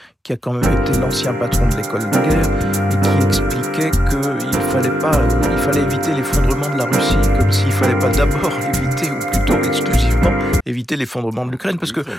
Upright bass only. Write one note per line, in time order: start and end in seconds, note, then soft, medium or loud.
0.63 0.78 G1 medium
0.93 1.08 G1 medium
1.53 1.67 F1 medium
2.30 2.55 G1 medium
2.60 3.30 G2 medium
3.33 3.48 G1 medium
3.93 4.08 F1 medium
4.53 4.68 G1 medium
5.13 5.39 A#1 medium
5.43 5.58 G1 medium
5.73 5.88 G1 medium
6.33 6.47 F1 medium
7.10 7.34 G1 medium
7.40 8.10 G2 medium
8.13 8.28 G1 medium
8.74 8.88 F1 medium
9.34 9.48 G1 medium
9.93 10.19 A#1 medium
10.23 10.38 G1 medium
10.53 10.61 G1 medium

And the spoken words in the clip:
qui a quand même été l'ancien patron de l'école de guerre et qui expliquait qu'il fallait pas, euh, il fallait éviter l'effondrement de la Russie, comme s'il fallait pas d'abord éviter, ou plutôt exclusivement éviter l'effondrement de l'Ukraine, parce que